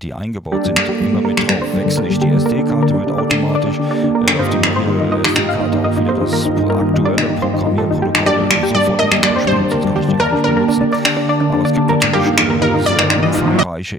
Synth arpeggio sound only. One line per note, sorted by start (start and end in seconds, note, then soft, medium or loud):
0.52 0.61 G4 medium
0.65 0.73 G3 medium
0.76 0.86 G3 medium
0.89 0.97 G4 medium
1.01 1.10 G3 medium
1.13 1.22 G3 medium
1.25 1.34 A#4 medium
1.37 1.46 G3 medium
1.49 1.58 G3 medium
1.62 1.70 C5 medium
1.73 1.82 G3 medium
1.86 1.94 G3 medium
1.97 2.07 A#4 medium
2.10 2.18 G3 medium
2.22 2.31 G4 medium
2.34 2.43 G3 medium
2.46 2.55 A#4 medium
2.58 2.67 D4 medium
2.70 2.79 D4 medium
2.83 2.91 A#4 medium
2.94 3.03 D4 medium
3.07 3.15 D4 medium
3.18 3.28 D5 medium
3.31 3.39 D4 medium
3.42 3.52 D4 medium
3.55 3.64 D5 medium
3.67 3.76 D4 medium
3.79 3.88 D4 medium
3.91 4.00 D5 medium
4.04 4.12 D4 medium
4.15 4.24 A#4 medium
4.28 4.36 D4 medium
4.39 4.49 C5 medium
4.52 4.60 D#4 medium
4.63 4.73 D#4 medium
4.76 4.85 C5 medium
4.88 4.97 D#4 medium
5.00 5.09 D#4 medium
5.12 5.21 D#5 medium
5.25 5.33 D#4 medium
5.36 5.45 D#4 medium
5.49 5.57 F5 medium
5.60 5.69 D#4 medium
5.73 5.81 D#4 medium
5.84 5.94 D#5 medium
5.97 6.06 D#4 medium
6.09 6.18 C5 medium
6.21 6.30 D#4 medium
6.33 6.42 A#4 medium
6.46 6.54 D#4 medium
6.57 6.66 D#4 medium
6.70 6.78 A#4 medium
6.81 6.91 D#4 medium
6.94 7.02 D#4 medium
7.05 7.15 D5 medium
7.18 7.27 D#4 medium
7.30 7.39 D#4 medium
7.42 7.51 C5 medium
7.54 7.63 D#4 medium
7.67 7.75 D#4 medium
7.78 7.87 A4 medium
7.91 7.99 D#4 medium
8.02 8.11 G4 medium
8.15 8.23 D#4 medium
8.26 8.36 G4 medium
8.39 8.47 G3 medium
8.51 8.60 G3 medium
8.63 8.72 G4 medium
8.75 8.84 G3 medium
8.87 8.96 G3 medium
8.99 9.08 A#4 medium
9.12 9.20 G3 medium
9.23 9.32 G3 medium
9.36 9.44 C5 medium
9.47 9.57 G3 medium
9.60 9.68 G3 medium
9.72 9.81 A#4 medium
9.84 9.93 G3 medium
9.96 10.05 G4 medium
10.08 10.17 G3 medium
10.20 10.29 A#4 medium
10.33 10.41 D4 medium
10.44 10.53 D4 medium
10.57 10.65 A#4 medium
10.68 10.78 D4 medium
10.81 10.89 D4 medium
10.92 11.02 D5 medium
11.05 11.14 D4 medium
11.17 11.26 D4 medium
11.29 11.38 D5 medium
11.41 11.50 D4 medium
11.53 11.62 D4 medium
11.65 11.74 D5 medium
11.78 11.86 D4 medium
11.89 11.99 A#4 medium
12.02 12.10 D4 medium
12.13 12.23 A#4 medium
12.26 12.35 D#4 medium
12.38 12.47 D#4 medium
12.50 12.59 A#4 medium
12.62 12.71 D#4 medium
12.74 12.83 D#4 medium
12.86 12.95 D5 medium
12.99 13.07 D#4 medium
13.10 13.19 D#4 medium
13.23 13.31 D#5 medium
13.34 13.44 D#4 medium
13.47 13.56 D#4 medium
13.59 13.63 D5 medium